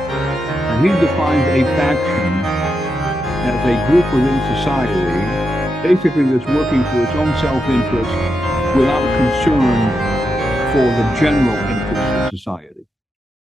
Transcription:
0.09 0.33 C#2 medium
0.09 0.33 C#3 medium
0.09 0.25 G4 medium
0.09 0.75 A#4 medium
0.28 0.52 F4 medium
0.47 0.71 D#2 medium
0.47 0.71 D#3 medium
0.67 0.83 D#4 medium
0.86 1.53 F2 medium
0.86 1.53 F3 medium
0.86 1.10 C#4 medium
0.86 1.10 C#5 medium
1.25 1.42 G4 medium
1.25 2.27 C5 medium
1.44 1.61 F4 medium
1.64 1.89 D#2 medium
1.64 1.89 D#3 medium
1.64 1.89 D#4 medium
2.03 2.28 F2 medium
2.03 2.28 F3 medium
2.03 2.21 C#4 medium
2.23 2.40 C4 medium
2.43 2.68 D#2 medium
2.43 2.68 D#3 medium
2.43 2.60 D#4 medium
2.43 3.12 G5 medium
2.62 2.87 G#4 medium
2.83 3.08 C#2 medium
2.83 3.08 C#3 medium
3.03 3.20 G4 medium
3.23 5.66 G#1 medium
3.23 5.66 G#2 medium
3.23 3.48 F4 medium
3.23 5.66 G#5 medium
3.63 3.81 D#4 medium
3.84 4.01 C#4 medium
4.03 4.21 D#4 medium
4.24 4.41 F4 medium
4.44 4.61 G4 medium
4.65 4.82 F4 medium
4.85 5.02 D#4 medium
5.05 5.22 C#4 medium
5.25 5.42 C4 medium
5.46 5.63 C#4 soft
5.66 5.90 D#4 medium
6.05 6.30 F4 medium
6.46 6.63 G#1 medium
6.46 6.62 G#2 medium
6.46 7.81 D#4 medium
6.46 6.70 D#5 medium
6.65 6.89 G1 medium
6.65 6.89 G2 medium
6.85 7.09 G5 medium
7.05 7.21 F1 medium
7.05 7.22 F2 medium
7.25 7.49 D#1 medium
7.25 7.49 D#2 medium
7.25 7.49 F5 medium
7.63 7.80 G#1 medium
7.63 7.80 G#2 medium
7.63 7.87 D#5 medium
7.83 8.00 G1 medium
7.83 8.00 G2 medium
8.03 8.27 F1 medium
8.03 8.27 F2 medium
8.03 8.70 F4 medium
8.03 8.27 C#5 medium
8.42 8.59 D#1 medium
8.42 8.58 D#2 medium
8.42 9.43 C5 medium
8.62 8.78 C#1 medium
8.62 8.78 C#2 medium
8.80 8.97 F1 medium
8.80 8.97 F2 medium
8.80 9.48 G#4 medium
9.00 9.24 A#1 medium
9.00 9.25 A#2 medium
9.40 9.56 G#1 medium
9.40 9.56 G#2 medium
9.59 9.76 G1 medium
9.59 9.76 G2 medium
9.59 11.61 G4 medium
9.59 9.84 A#4 medium
9.79 9.95 F1 medium
9.79 9.95 F2 medium
9.99 10.15 G1 medium
9.99 10.16 G2 medium
9.99 10.23 C5 medium
10.18 10.35 G#1 medium
10.18 10.35 G#2 medium
10.38 10.54 A#1 medium
10.38 10.54 A#2 medium
10.38 10.62 C#5 medium
10.57 10.81 C2 medium
10.57 10.81 C3 medium
10.76 11.00 D#5 medium
10.95 11.13 A#1 medium
10.95 11.12 A#2 medium
11.15 11.40 G#1 medium
11.15 11.39 G#2 medium
11.15 11.82 F5 medium
11.55 11.71 G1 medium
11.55 11.71 G2 medium
11.75 11.91 G#1 medium
11.75 11.91 G#2 medium
11.94 12.31 C2 medium
11.94 12.31 C3 medium
11.94 12.31 D#4 medium
11.94 12.11 G5 medium
12.14 12.30 F5 medium

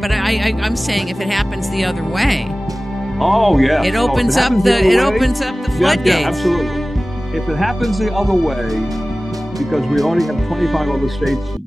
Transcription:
0.00 0.12 G3 medium
0.00 0.12 D4 medium
0.10 0.70 C2 loud
0.10 0.92 A3 medium
0.10 3.49 C4 medium
0.10 3.50 E4 medium
0.10 3.50 A4 medium
0.10 3.49 C5 medium
0.10 6.92 G5 medium
0.10 3.50 A5 medium
0.10 kick loud
0.10 ride medium
0.30 0.72 G3 medium
0.52 2.20 E3 medium
0.73 1.35 B1 loud
0.73 1.14 G3 medium
0.96 snare loud
0.96 ride medium
1.16 1.58 G3 medium
1.16 snare soft
1.38 2.21 A1 loud
1.38 1.80 C3 medium
1.38 2.64 G3 medium
1.38 kick medium
1.38 ride medium
1.59 2.01 G3 medium
1.81 2.22 C3 medium
1.81 ride medium
2.02 2.44 G3 medium
2.23 3.06 G1 medium
2.23 2.65 C3 medium
2.23 kick medium
2.23 ride medium
2.46 2.87 G3 medium
2.67 3.08 C3 medium
2.67 3.55 G3 loud
2.67 snare loud
2.67 ride medium
2.89 3.30 G3 medium
3.10 3.50 F#1 medium
3.10 3.51 C3 medium
3.10 ride medium
3.32 3.51 G3 medium
3.52 5.42 G1 loud
3.52 3.72 G3 medium
3.52 6.92 D4 medium
3.52 4.39 D4 loud
3.52 6.92 B4 medium
3.52 6.93 B4 medium
3.52 6.92 B5 loud
3.52 kick loud
3.52 ride medium
3.74 3.95 G3 medium
3.97 4.16 G3 medium
4.17 4.39 G3 medium
4.39 4.59 G3 medium
4.39 snare loud
4.39 ride medium
4.60 4.81 G3 medium
4.82 5.03 G3 medium
4.82 5.22 C4 medium
4.82 kick medium
4.82 ride medium
5.04 5.45 G3 medium
5.25 6.13 B3 loud
5.25 6.92 D4 medium
5.25 kick medium
5.25 ride medium
5.47 5.67 G3 medium
5.67 6.49 B1 loud
5.67 5.89 G3 medium
5.67 kick medium
5.67 ride medium
5.90 6.10 G3 medium
6.11 6.30 G3 medium
6.11 6.98 D4 loud
6.11 snare loud
6.11 ride medium
6.32 6.53 G3 medium
6.53 6.93 E1 medium
6.53 6.73 G3 medium
6.74 6.95 G3 medium
6.96 7.56 F#1 loud
6.96 7.15 F#3 medium
6.96 7.82 B3 medium
6.96 10.35 E4 medium
6.96 9.49 D5 medium
6.96 10.36 D5 medium
6.96 10.35 F#5 medium
6.96 9.49 D6 medium
6.96 kick loud
6.96 ride medium
7.17 7.37 F#3 medium
7.38 7.58 F#3 medium
7.38 ride medium
7.60 8.20 F#1 loud
7.60 7.79 F#3 medium
7.81 8.02 F#3 medium
7.81 snare loud
7.81 ride medium
8.03 8.23 F#3 medium
8.03 ride soft
8.24 9.06 E1 medium
8.24 8.45 F#3 medium
8.24 9.50 A3 medium
8.24 kick medium
8.24 ride medium
8.46 8.86 F#3 medium
8.66 10.34 D4 medium
8.66 snare medium
8.87 9.07 F#3 medium
8.87 snare medium
9.08 9.92 A1 medium
9.08 9.29 F#3 medium
9.30 9.50 F#3 medium
9.30 snare medium
9.52 9.71 F#3 soft
9.52 10.42 A3 loud
9.52 10.37 C5 medium
9.52 10.37 C6 medium
9.52 snare medium
9.73 9.92 F#3 medium
9.94 10.35 F#1 medium
9.94 10.14 F#3 medium
9.94 snare loud
10.16 10.37 F#3 medium
10.16 snare loud
10.36 11.57 G1 loud
10.36 10.57 G3 medium
10.36 11.57 D4 medium
10.36 11.57 B4 medium
10.36 11.57 B5 medium
10.36 kick loud
10.40 11.25 D4 loud
10.40 11.57 D5 medium
10.59 10.79 G3 soft
10.81 11.01 G3 medium
10.81 ride medium
11.02 11.22 G3 soft
11.24 11.44 G3 medium
11.24 snare loud
11.24 ride medium
11.46 11.57 G3 medium
11.46 snare soft
11.46 ride soft

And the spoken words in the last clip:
but I, I am saying right. if it happens the other way, oh yeah, it opens oh, it up the, the it way, opens up the floodgates. Yeah, yeah, absolutely. If it happens the other way, because we already have 25 other states